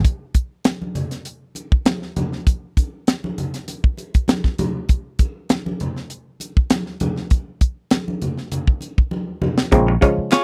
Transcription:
0.05 kick, closed hi-hat
0.34 kick, closed hi-hat
0.64 snare, closed hi-hat, high conga
0.82 high conga
0.95 closed hi-hat, muted conga, low conga
1.11 snare, closed hi-hat
1.25 closed hi-hat
1.55 closed hi-hat, muted conga
1.72 kick
1.86 snare, closed hi-hat, high conga
2.02 snare
2.16 closed hi-hat, muted conga, high conga, low conga
2.32 snare
2.47 kick, closed hi-hat
2.77 kick, closed hi-hat, muted conga
3.07 snare, closed hi-hat, high conga
3.24 high conga
3.38 closed hi-hat, muted conga, low conga
3.54 snare, closed hi-hat
3.68 closed hi-hat, muted conga
3.84 kick
3.97 closed hi-hat, muted conga
4.14 kick, closed hi-hat
4.28 snare, closed hi-hat, muted conga, high conga
4.44 kick, snare
4.58 closed hi-hat, muted conga, high conga, low conga
4.89 kick, closed hi-hat
5.19 kick, closed hi-hat, muted conga
5.49 snare, closed hi-hat, muted conga, high conga
5.66 high conga
5.80 closed hi-hat, muted conga, low conga
5.96 snare
6.10 closed hi-hat
6.40 closed hi-hat, muted conga
6.57 kick
6.70 snare, closed hi-hat, high conga
6.86 snare
7.00 closed hi-hat, muted conga, high conga, low conga
7.16 snare
7.30 kick, closed hi-hat, muted conga
7.61 kick, closed hi-hat
7.91 snare, closed hi-hat, muted conga, high conga
8.08 high conga
8.22 closed hi-hat, muted conga, low conga
8.38 snare
8.52 closed hi-hat, low conga
8.67 kick
8.81 closed hi-hat, muted conga
8.98 kick
9.11 muted conga, high conga
9.42 high conga, low conga
9.58 snare
9.72 A#1 C#3 F3 G#3 A#3 C4, kick, closed hi-hat
9.88 muted clean electric guitar stroke
10.01 C#3 F3 G#3 C#4, kick, closed hi-hat, muted conga
10.18 muted slap bass stroke
10.31 F4 G#4 C#5, muted clean electric guitar stroke, snare, clap, closed hi-hat

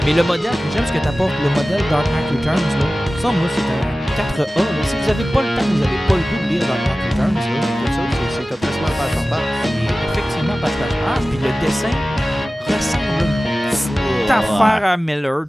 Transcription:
0.01 D#1 D#2 A#2 D#3 A#4, kick, crash
0.27 G#4, muted distorted electric guitar stroke, muted picked electric bass stroke
0.40 snare
0.51 F#1 F#2 C#3 F#3, snare, open hi-hat
0.56 A#4
0.76 D#2 D#3 A#3 D#4, kick
0.83 C#5
1.02 D#1 D#2 A#2, kick, open hi-hat
1.27 C#2 C#3 G#3 C#4
1.52 D#1 D#2 A#2 D#5, snare, open hi-hat
1.77 G#1 G#2 D#3 G#3, kick
1.82 A#4
2.02 D#1 D#2 A#2 D#3, kick
2.07 open hi-hat
2.29 D#1 D#2 A#2
2.52 C#2 C#3 G#3 C#4
2.56 snare, open hi-hat
2.79 G#1 G#2 D#3 G#3, kick
3.04 D#1 D#2 A#2, kick, open hi-hat
3.28 C#2 C#3 G#3 C#4
3.56 snare, open hi-hat
3.81 D#2 D#3 A#3 D#4, kick
4.06 C#2 C#3 G#3 C#4, kick, open hi-hat
4.12 C#5
4.32 D#5, muted distorted electric guitar stroke, muted picked electric bass stroke
4.47 snare
4.56 D#2 D#3 A#3 D#4 C#5, snare, open hi-hat
4.82 C#3 C#4 G#4 C#5 D#5, kick
5.07 C#2 C#3 G#3 C#5, kick, open hi-hat
5.20 A#4
5.33 A#2 A#3 F4 A#4
5.58 C#2 C#3 G#3 G#4, snare, open hi-hat
5.74 snare
5.83 F#2 F#3 C#4 F#4 G#4, kick
6.08 C#2 C#3 G#3 C#4 C#5, kick, open hi-hat
6.35 C#2 C#3 G#3
6.60 A#2 A#3 F4 A#4, snare, open hi-hat
6.86 F#2 F#3 C#4 F#4, kick
7.11 C#2 C#3 G#3, kick, open hi-hat
7.36 A#2 A#3 F4 A#4
7.62 snare, open hi-hat
7.85 C#3 C#4 G#4 C#5, kick
8.10 D#1 D#2 A#2 D#3 A#4, kick, open hi-hat
8.37 G#4, muted picked electric bass stroke, muted distorted electric guitar stroke
8.50 snare
8.62 F#1 F#2 C#3 F#3 A#4, snare, open hi-hat
8.87 D#2 D#3 A#3 D#4, kick
8.91 C#5
9.12 D#1 D#2 A#2, kick, open hi-hat
9.37 C#2 C#3 G#3 C#4
9.63 D#1 D#2 A#2 D#5, snare, open hi-hat
9.86 G#1 G#2 D#3 G#3 A#4, kick
10.12 D#1 D#2 A#2 D#3, kick, open hi-hat
10.38 D#1 D#2 A#2
10.64 C#2 C#3 G#3 C#4, snare, open hi-hat
10.90 G#1 G#2 D#3 G#3, kick
11.16 D#1 D#2 A#2, kick, open hi-hat
11.20 G#4
11.40 C#2 C#3 G#3 C#4
11.67 snare, open hi-hat
11.91 D#2 D#3 A#3 D#4, kick
12.17 C#2 C#3 G#3 C#4, kick, open hi-hat
12.22 C#5
12.43 D#5, muted distorted electric guitar stroke, muted picked electric bass stroke
12.67 D#2 D#3 A#3 D#4 C#5, snare, open hi-hat
12.93 C#3 C#4 G#4 C#5, kick
12.99 D#5
13.19 C#2 C#3 G#3, kick, open hi-hat
13.45 A#2 A#3 F4 A#4
13.71 C#2 C#3 G#3, snare, open hi-hat
13.85 snare
13.96 F#2 F#3 C#4 F#4 C#5, kick
14.22 C#3 G#3 C#4
14.48 C#3 G#3

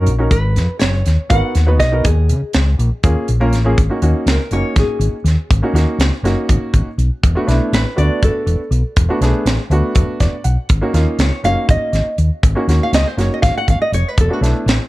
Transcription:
0.06 A#1, closed hi-hat
0.19 C#4 D#4 F#4 A#4
0.31 G#1 B4, kick, closed hi-hat
0.56 F2, snare, closed hi-hat
0.69 muted fingered electric bass stroke
0.79 F#1 C#5, snare, closed hi-hat
1.06 D#2, snare, closed hi-hat
1.30 G#1 B3 D#4 F#4 A#4 F#5, kick, closed hi-hat
1.55 D#2, snare, closed hi-hat
1.67 B3 D#4 F#4 B4
1.80 B1 D#5, kick, snare, closed hi-hat
1.92 B3 D#4 F#4 A#4
2.04 D#2 G#4, kick, closed hi-hat
2.29 C#3, closed hi-hat
2.42 muted fingered electric bass stroke
2.53 C#2, snare, closed hi-hat
2.79 A#1, closed hi-hat
3.03 D#2 A#3 C#4 F4 G#4, kick, closed hi-hat
3.28 A#1, closed hi-hat
3.40 A#3 C#4 F4 A#4
3.53 A1, snare, closed hi-hat
3.64 A#3 C#4 F4 G#4
3.78 G#1, kick, closed hi-hat
3.90 A#3 C#4 D#4 F#4
4.02 D#2 A#3 C#4 D#4 F#4, closed hi-hat
4.26 C#2 A#4, snare, closed hi-hat
4.51 F#1 A#3 C#4 D#4 F#4 C#5, closed hi-hat
4.76 G#1 G#4, kick, snare, closed hi-hat
4.99 G#1, closed hi-hat
5.24 D#2, snare, closed hi-hat
5.51 G#1, kick, closed hi-hat
5.62 A#3 C#4 D#4 F#4
5.73 D#2 A#3 C#4 D#4 F#4, snare, closed hi-hat
5.98 C#2, snare, closed hi-hat
6.23 F#1 A#3 C#4 D#4 F#4, snare, closed hi-hat
6.49 G#1, kick, closed hi-hat
6.74 G#1, kick, closed hi-hat
6.98 B1, closed hi-hat
7.23 E1, kick, closed hi-hat
7.35 A3 B3 D4 F#4
7.47 B1 A3 B3 D4 E4, snare, closed hi-hat
7.73 A1 B4, snare, closed hi-hat
7.96 D2 A3 B3 D4 F#4 D5, closed hi-hat
8.22 E1 A4, kick, closed hi-hat
8.46 E1, closed hi-hat
8.71 B1, closed hi-hat
8.96 E1, kick, closed hi-hat
9.09 A3 B3 D4 F#4
9.21 B1 A3 B3 D4 G#4, snare, closed hi-hat
9.45 A1, snare, closed hi-hat
9.70 D2 A3 B3 D4 F#4, closed hi-hat
9.95 E1, kick, closed hi-hat
10.20 E1 D5, kick, snare, closed hi-hat
10.32 muted fingered electric bass stroke
10.44 B1 F#5, closed hi-hat
10.69 G#1, kick, closed hi-hat
10.81 A#3 C#4 D#4 F#4
10.93 D#2 A#3 C#4 D#4 F4, snare, closed hi-hat
11.18 C#2 C#5, snare, closed hi-hat
11.43 F#1 A#3 C#4 D#4 F#4 F5, closed hi-hat
11.69 G#1 D#5, kick, closed hi-hat
11.93 G#1, snare, closed hi-hat
12.05 muted fingered electric bass stroke
12.18 D#2, closed hi-hat
12.43 G#1, kick, closed hi-hat
12.55 A#3 C#4 D#4 F#4
12.68 D#2 A#3 C#4 D#4 F#4, snare, closed hi-hat
12.83 F5
12.92 C#2 D#5, snare, closed hi-hat
13.07 C5
13.17 F#1 A#3 C#4 D#4 F#4, snare, closed hi-hat
13.21 C#5
13.34 D#5
13.42 G#1 F5, kick, snare, closed hi-hat
13.55 F#5, muted fingered electric bass stroke
13.68 G#1 F5, kick, closed hi-hat
13.80 D#5, muted fingered electric bass stroke
13.92 F1 C#5, closed hi-hat
14.08 B4
14.18 E1 A4, kick, closed hi-hat
14.29 A3 B3 D4 F#4
14.33 F#4
14.41 B1 A3 B3 D4 E4, snare, closed hi-hat
14.66 A1, snare, closed hi-hat

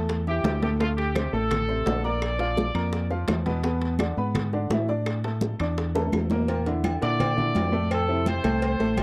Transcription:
Already playing: E2 A3 A4 A5
0.09 high bongo, high conga, high timbale
0.27 E3 E4 G4 E5, high bongo, high conga
0.44 D2, high bongo, low bongo, high conga, high timbale, low timbale
0.62 A2 A3 G4 A4, high bongo, high conga, high timbale
0.80 A2 A3 F4 A4, high bongo, high conga, high timbale
0.97 G4, high bongo, high conga, high timbale
1.15 C3 C4 C5, high bongo, high conga, high timbale, low timbale, claves
1.33 A1 A3 A4 A5, high conga
1.51 high bongo, high conga, low conga, high timbale, claves
1.69 C3 C4 C5, high bongo, high conga
1.86 A#1 D3 D4 D5, high bongo, low bongo, high conga, high timbale, low timbale
2.04 A#3 A#4 D5 A#5, high bongo, high conga
2.22 high bongo, high conga, high timbale, claves
2.39 F3 F4 F5, high bongo, high conga, high timbale
2.57 high bongo, high conga, low timbale
2.75 F2 A#3 A#4 A#5, high conga, high timbale, claves
2.93 high bongo, high conga, high timbale
3.11 F3 F4 F5, high bongo, high conga
3.28 E2, high bongo, low bongo, high conga, high timbale, low timbale, claves
3.46 B2 B3 B4, high bongo, high conga, high timbale
3.64 B2 B3 B4, high bongo, high timbale
3.81 high bongo, high conga, high timbale
3.99 D3 D4 D5, high bongo, high conga, high timbale, low timbale, claves
4.17 G#2 B3 B4 B5, high conga
4.35 high bongo, high conga, low conga, high timbale, claves
4.53 D3 D4 D5, high bongo, high conga
4.70 A2 E3 E4 E5, high bongo, low bongo, high conga, high timbale, low timbale
4.88 D4 D5 D6, high bongo, high conga
5.06 high bongo, high conga, high timbale, claves
5.24 A3 A4 A5, high bongo, high conga, high timbale
5.41 high bongo, high conga, low timbale
5.59 E2 D4 D5 D6, high conga, high timbale, claves
5.77 high bongo, high conga, high timbale
5.95 A3 A4 A5, high bongo, high conga, high timbale
6.12 E2, high bongo, high conga, low timbale, claves
6.30 A#2 A#3 A#4, low bongo, high conga, low timbale
6.48 A#2 A#3 A#4, cowbell, high conga, low agogo
6.66 D3 D4 E4, cowbell, high conga
6.84 cowbell, high conga, low timbale, low agogo, claves
7.02 A#2 D3 D4 E4 D5, cowbell, high conga
7.20 cowbell, high conga, low conga, low agogo, claves
7.37 D3 D4 E4, high conga, low conga
7.55 F2, cowbell, high conga, low timbale, low agogo
7.72 A2 A3 A4, high conga
7.90 A4, cowbell, high conga, low agogo, claves
8.08 C3 C4 E4, high conga
8.26 C5, cowbell, high conga, low timbale, low agogo
8.44 C2 A2 A3 A4, cowbell, low agogo, claves
8.61 C5, cowbell, high conga, low agogo
8.79 A1 A2 A3 A4, high conga, low agogo
8.97 G1, cowbell, high conga, low timbale, low agogo, claves

